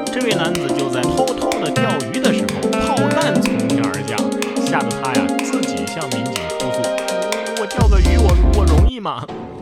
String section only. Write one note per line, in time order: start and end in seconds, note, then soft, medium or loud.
0.00 0.69 C4 medium
0.00 0.75 G5 medium
0.07 3.70 G4 medium
0.43 1.76 F4 medium
0.70 3.70 C4 medium
2.65 3.70 E5 medium
3.70 5.87 G#4 medium
3.80 5.88 C#4 medium
4.57 6.66 F5 medium
5.87 7.81 A#4 medium
6.32 7.81 D#5 medium
6.76 8.49 G5 medium
7.81 8.90 G4 medium
8.07 8.90 F4 medium
8.35 8.90 C4 medium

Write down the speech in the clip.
这位男子就在偷偷的钓鱼的时候，炮弹从天而降，吓得他呀自己向民警哭诉：“我我钓个鱼，我我容易吗？”